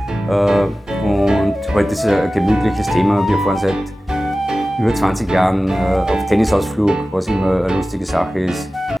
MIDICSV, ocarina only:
0, 0, Header, 1, 2, 480
1, 0, Start_track
1, 0, Key_signature, 2, "major"
1, 0, Tempo, 400534
1, 81, Time_signature, 4, 2, 24, 8
1, 10750, End_track
2, 0, Start_track
2, 0, Title_t, "Ocarina"
2, 0, Program_c, 0, 79
2, 1073, Note_on_c, 0, 73, 80
2, 1351, Note_off_c, 0, 73, 0
2, 1359, Note_on_c, 0, 74, 88
2, 1568, Note_on_c, 0, 76, 88
2, 1586, Note_off_c, 0, 74, 0
2, 1861, Note_on_c, 0, 73, 91
2, 1879, Note_off_c, 0, 76, 0
2, 2044, Note_on_c, 0, 74, 89
2, 2062, Note_off_c, 0, 73, 0
2, 2344, Note_off_c, 0, 74, 0
2, 2354, Note_on_c, 0, 76, 93
2, 2514, Note_on_c, 0, 78, 84
2, 2532, Note_off_c, 0, 76, 0
2, 2824, Note_on_c, 0, 79, 104
2, 2842, Note_off_c, 0, 78, 0
2, 2995, Note_on_c, 0, 78, 90
2, 3013, Note_off_c, 0, 79, 0
2, 3300, Note_on_c, 0, 79, 102
2, 3318, Note_off_c, 0, 78, 0
2, 3481, Note_on_c, 0, 81, 91
2, 3499, Note_off_c, 0, 79, 0
2, 3779, Note_off_c, 0, 81, 0
2, 3786, Note_on_c, 0, 82, 102
2, 3955, Note_on_c, 0, 83, 105
2, 3973, Note_off_c, 0, 82, 0
2, 4241, Note_off_c, 0, 83, 0
2, 4248, Note_on_c, 0, 79, 111
2, 4343, Note_off_c, 0, 79, 0
2, 4894, Note_on_c, 0, 78, 93
2, 5196, Note_on_c, 0, 79, 119
2, 5214, Note_off_c, 0, 78, 0
2, 5840, Note_off_c, 0, 79, 0
2, 6835, Note_on_c, 0, 77, 93
2, 7133, Note_on_c, 0, 79, 112
2, 7151, Note_off_c, 0, 77, 0
2, 7768, Note_off_c, 0, 79, 0
2, 10467, Note_on_c, 0, 78, 91
2, 10672, Note_on_c, 0, 76, 102
2, 10690, Note_off_c, 0, 78, 0
2, 10750, Note_off_c, 0, 76, 0
2, 10750, End_track
0, 0, End_of_file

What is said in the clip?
Äh, und heute ist es ein gemütliches Thema. Wir fahren seit über 20 Jahren äh, auf Tennisausflug, was immer eine lustige Sache ist.